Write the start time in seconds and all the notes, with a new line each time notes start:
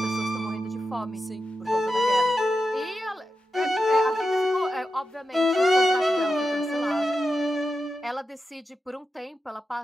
Already playing: A2 D6
1.66 A4 A5
1.90 B4 B5
2.37 A4 A5
3.54 F#4 F#5
3.65 D4 E4
3.72 F#4
3.77 A4 A5
4.14 A4 A5
4.20 F#4 F#5
5.34 E4 E5
5.55 F#4 F#5
6.01 E5
6.17 E4
6.22 D4 D5
6.67 D4 D5
6.91 E5
7.14 D4 D#5
7.31 D5